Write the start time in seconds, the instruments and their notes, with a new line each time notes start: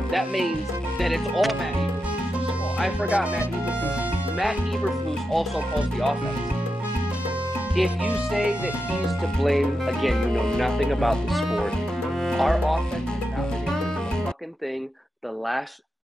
Already playing: trumpet section C5
0.09 grand piano C3 C4 C5, cowbell, high conga, low agogo, long guiro
0.24 high conga
0.39 grand piano G#3 G#4 G#5, cowbell, high conga, low agogo, short guiro, claves
0.54 upright bass C2, short guiro
0.69 grand piano F3 F4 F5, trumpet section C5, cowbell, high conga, low agogo, long guiro
0.83 grand piano C4 C5 C6, trumpet section A#4, high conga, low agogo, claves
0.99 upright bass A#1, cowbell, high conga, short guiro
1.14 grand piano G#3 G#4 G#5, trumpet section G#4, cowbell, high conga, low agogo, short guiro
1.28 cowbell, high conga, low agogo, long guiro, claves
1.43 grand piano C#3 C#4 C#5
1.58 grand piano F3 F4 F5, cowbell, high conga, low agogo, short guiro
1.73 upright bass F2, grand piano C#4 C#5 C#6, low conga, low agogo, short guiro, claves
1.89 cowbell, high conga, long guiro
2.03 upright bass D#2, grand piano G#3 G#4 G#5, trumpet section G#4, high conga, low agogo
2.18 upright bass F2, cowbell, high conga, low agogo, short guiro, claves
2.33 grand piano C4 C5 C6, trumpet section C5, cowbell, high conga, short guiro
2.48 grand piano C3 C4 C5, cowbell, high conga, low agogo, long guiro
2.64 high conga
2.78 grand piano G#3 G#4 G#5, cowbell, high conga, low agogo, short guiro, claves
2.93 upright bass F2, high conga, short guiro
3.08 grand piano F3 F4 F5, trumpet section C5, cowbell, high conga, low agogo, long guiro
3.22 grand piano C4 C5 C6, trumpet section D#5, high conga, low agogo, claves
3.37 upright bass A#1, trumpet section D#5, cowbell, high conga, low timbale, short guiro
3.52 grand piano G#3 G#4 G#5, trumpet section F5, cowbell, high conga, low agogo, short guiro
3.67 cowbell, high conga, low agogo, long guiro, claves
3.82 grand piano C#3 C#4 C#5
3.97 grand piano F3 F4 F5, cowbell, high conga, low agogo, short guiro
4.12 upright bass F2, grand piano C#4 C#5 C#6, low conga, low agogo, short guiro, claves
4.27 cowbell, high conga, long guiro
4.42 upright bass D#2, grand piano G#3 G#4 G#5, trumpet section G#4, high conga, low agogo
4.57 upright bass F2, cowbell, high conga, low timbale, low agogo, short guiro, claves
4.72 grand piano C4 C5 C6, trumpet section C5, cowbell, high conga, short guiro
4.87 grand piano C3 C4 C5, cowbell, high conga, low agogo, long guiro
5.02 high conga
5.16 grand piano G#3 G#4 G#5, cowbell, high conga, low agogo, short guiro, claves
5.32 upright bass C2, high conga, short guiro
5.46 grand piano F3 F4 F5, trumpet section C5, cowbell, high conga, low agogo, long guiro
5.61 grand piano C4 C5 C6, high conga, low agogo, claves
5.65 trumpet section A#4
5.76 upright bass A#1, trumpet section A#4, cowbell, high conga, low timbale, short guiro
5.91 grand piano G#3 G#4 G#5, trumpet section G#4, cowbell, high conga, low agogo, short guiro
6.06 cowbell, high conga, low agogo, long guiro, claves
6.21 grand piano C#3 C#4 C#5
6.35 grand piano F3 F4 F5, cowbell, high conga, low agogo, short guiro
6.50 upright bass A#2, grand piano C#4 C#5 C#6, low conga, low agogo, short guiro, claves
6.66 cowbell, long guiro
6.80 grand piano G#3 G#4 G#5, trumpet section G#4, high conga, low agogo
6.95 upright bass F2, cowbell, high conga, low agogo, short guiro, claves
7.10 grand piano C4 C5 C6, trumpet section C5, cowbell, short guiro
7.25 grand piano C3 C4 C5, cowbell, high conga, low agogo, long guiro
7.41 high conga
7.55 grand piano G#3 G#4 G#5, cowbell, high conga, low agogo, short guiro, claves
7.70 upright bass F2, high conga, short guiro
7.85 grand piano F3 F4 F5, trumpet section C5, cowbell, high conga, low agogo, long guiro
7.99 grand piano C4 C5 C6, trumpet section D#5, high conga, low agogo, claves
8.15 upright bass A#1, cowbell, high conga, short guiro
8.29 grand piano G#3 G#4 G#5, trumpet section F5, cowbell, high conga, low agogo, short guiro
8.44 cowbell, high conga, low agogo, long guiro, claves
8.59 grand piano C#3 C#4 C#5, high conga
8.74 grand piano F3 F4 F5, cowbell, high conga, low agogo, short guiro
8.88 upright bass F2, grand piano C#4 C#5 C#6, low conga, low agogo, short guiro, claves
9.04 cowbell, high conga, low conga, long guiro
9.18 grand piano G#3 G#4 G#5, high conga, low agogo
9.34 upright bass F2, cowbell, high conga, low agogo, short guiro, claves
9.48 grand piano C4 C5 C6, cowbell, short guiro
9.63 grand piano C3 C4 C5, cowbell, high conga, low agogo, long guiro
9.79 tenor saxophone C4, high conga
9.93 grand piano G#3 G#4 G#5, tenor saxophone D#4, cowbell, high conga, low agogo, short guiro, claves
10.08 upright bass C2, tenor saxophone C4, short guiro
10.23 grand piano F3 F4 F5, tenor saxophone G#3, cowbell, high conga, low agogo, long guiro
10.38 grand piano C4 C5 C6, high conga, low agogo, claves
10.53 upright bass A#1, cowbell, high conga, low timbale, short guiro
10.68 grand piano G#3 G#4 G#5, cowbell, high conga, low agogo, short guiro
10.83 cowbell, high conga, low agogo, long guiro, claves
10.98 grand piano C#3 C#4 C#5, high conga
11.12 grand piano F3 F4 F5, cowbell, high conga, low agogo, short guiro
11.27 upright bass F2, grand piano C#4 C#5 C#6, tenor saxophone D#4, low conga, low agogo, short guiro, claves
11.43 cowbell, high conga, low conga, long guiro
11.57 upright bass D#2, grand piano G#3 G#4 G#5, tenor saxophone A#3, low agogo
11.72 upright bass F2, tenor saxophone G#3, cowbell, high conga, low timbale, low agogo, short guiro, claves
11.88 tenor saxophone F3, grand piano C4 C5 C6, cowbell, high conga, short guiro
12.02 grand piano C3 C4 C5, tenor saxophone F3, cowbell, low agogo, long guiro
12.18 high conga
12.32 grand piano G#3 G#4 G#5, cowbell, high conga, low agogo, short guiro, claves
12.47 upright bass C2, high conga, short guiro
12.62 grand piano F3 F4 F5, cowbell, high conga, low agogo, long guiro
12.77 grand piano C4 C5 C6, high conga, low agogo, claves
12.92 upright bass A#1, cowbell, high conga, low timbale, short guiro
13.07 grand piano G#3 G#4 G#5, cowbell, high conga, low agogo, short guiro
13.21 cowbell, high conga, low agogo, long guiro, claves
13.36 grand piano C#3 C#4 C#5
13.51 grand piano F3 F4 F5, cowbell, high conga, low agogo, short guiro
13.66 upright bass F2, grand piano C#4 C#5 C#6, tenor saxophone D#4, low conga, low agogo, short guiro, claves
13.81 cowbell, high conga, low conga, long guiro
13.95 grand piano G#3 G#4 G#5, tenor saxophone A#3, high conga, low agogo
14.11 upright bass F2, tenor saxophone G#3, cowbell, high conga, low timbale, low agogo, short guiro, claves
14.26 tenor saxophone F3, grand piano C4 C5 C6, cowbell, high conga, short guiro